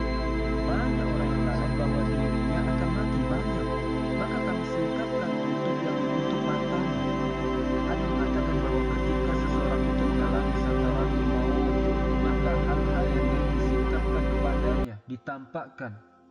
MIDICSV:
0, 0, Header, 1, 5, 480
1, 0, Start_track
1, 0, Tempo, 500000
1, 14251, End_track
2, 0, Start_track
2, 0, Title_t, "Synth texture"
2, 0, Program_c, 0, 99
2, 0, Note_on_c, 0, 84, 68
2, 14251, Note_off_c, 0, 84, 0
2, 14251, End_track
3, 0, Start_track
3, 0, Title_t, "Synth drone"
3, 0, Program_c, 1, 95
3, 0, Note_on_c, 1, 57, 74
3, 0, Note_on_c, 1, 64, 71
3, 14251, Note_off_c, 1, 57, 0
3, 14251, Note_off_c, 1, 64, 0
3, 14251, End_track
4, 0, Start_track
4, 0, Title_t, "String section"
4, 0, Program_c, 2, 48
4, 0, Note_on_c, 2, 48, 60
4, 0, Note_on_c, 2, 57, 50
4, 0, Note_on_c, 2, 60, 65
4, 0, Note_on_c, 2, 64, 55
4, 0, Note_on_c, 2, 72, 60
4, 5070, Note_off_c, 2, 57, 0
4, 5076, Note_off_c, 2, 48, 0
4, 5080, Note_on_c, 2, 50, 67
4, 5146, Note_on_c, 2, 55, 62
4, 5613, Note_on_c, 2, 67, 61
4, 8178, Note_off_c, 2, 64, 0
4, 14251, Note_off_c, 2, 50, 0
4, 14251, Note_off_c, 2, 55, 0
4, 14251, Note_off_c, 2, 60, 0
4, 14251, Note_off_c, 2, 67, 0
4, 14251, Note_off_c, 2, 72, 0
4, 14251, End_track
5, 0, Start_track
5, 0, Title_t, "Analog synth bass"
5, 0, Program_c, 3, 38
5, 0, Note_on_c, 3, 33, 71
5, 5028, Note_off_c, 3, 33, 0
5, 5076, Note_on_c, 3, 33, 73
5, 14251, Note_off_c, 3, 33, 0
5, 14251, End_track
0, 0, End_of_file